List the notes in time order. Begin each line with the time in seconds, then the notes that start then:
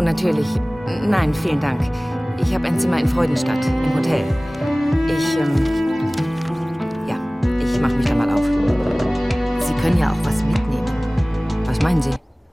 Already playing: A2 E3 A3 D4 F#4 B4
0.24 A3
0.35 A3
0.39 mid tom
0.55 B3, kick
0.86 C4, mid tom
1.17 E3, kick
1.33 mid tom
1.49 A3
1.80 B3, kick, mid tom
2.11 C4
2.27 mid tom
2.43 C3 E3 B3, kick
2.74 G3, mid tom
2.89 G3
3.05 C4, kick
3.21 mid tom
3.36 C4 D4
3.47 E4
3.55 D5
3.67 E3, kick, mid tom
3.99 G3
4.15 mid tom
4.30 C4, kick
4.61 D4, mid tom
4.92 E3 E4, kick
5.05 C4, mid tom
5.24 F3
5.54 A3 E4, kick, mid tom
5.86 C4 A4
6.02 mid tom
6.18 E3
6.49 F3
6.80 A3
7.11 C4
7.43 G1 F#3 B3, kick, closed hi-hat
7.59 closed hi-hat
7.74 G3, closed hi-hat, mid tom
7.90 D4, closed hi-hat
8.05 B3 D4, finger snap, kick, closed hi-hat
8.21 closed hi-hat
8.32 F#4 B4
8.36 D4, closed hi-hat
8.53 closed hi-hat
8.67 F#3 B3, kick, closed hi-hat
8.84 closed hi-hat
8.99 G3, closed hi-hat, mid tom
9.15 closed hi-hat
9.30 B3, finger snap, kick, closed hi-hat
9.46 closed hi-hat
9.61 D4, closed hi-hat
9.77 closed hi-hat, mid tom
9.92 A1 A2 E3 A3, kick, closed hi-hat
10.09 closed hi-hat
10.24 A3, closed hi-hat, mid tom
10.38 A3, closed hi-hat
10.55 B3, finger snap, kick, closed hi-hat
10.71 closed hi-hat
10.86 C4, closed hi-hat
11.03 closed hi-hat
11.18 E3, kick, closed hi-hat
11.34 closed hi-hat
11.49 A3, closed hi-hat
11.65 closed hi-hat
11.80 B3, finger snap, kick, closed hi-hat
11.96 closed hi-hat
12.11 C4, closed hi-hat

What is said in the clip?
natürlich. Nein, vielen Dank. Ich habe ein Zimmer in Freudenstadt, im Hotel. Ich, ähm. Ja, ich mache mich da mal auf. Sie können ja auch was mitnehmen. Was meinen Sie?